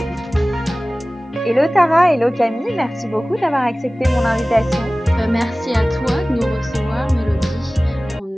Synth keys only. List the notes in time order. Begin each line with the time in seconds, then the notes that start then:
Already playing: A#4
0.35 G#4
0.53 A#4
0.69 G#4
1.36 C#5
4.05 C5
4.72 G#4
5.07 A#4
5.75 A#4
6.42 C5